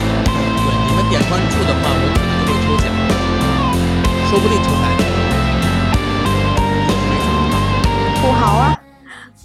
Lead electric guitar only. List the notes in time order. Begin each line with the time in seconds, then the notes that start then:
0.28 C5
1.14 D5
1.20 E5
2.17 D5
2.48 C5
2.79 E5
3.11 D5
4.04 C5
4.99 E5
5.94 D5
6.26 C5
6.57 A#4
6.90 C5
7.85 A#4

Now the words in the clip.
对，你们点关注的话，我可能就会抽奖，说不定抽台 iPhone 六，这都是没准儿的啊。土豪啊，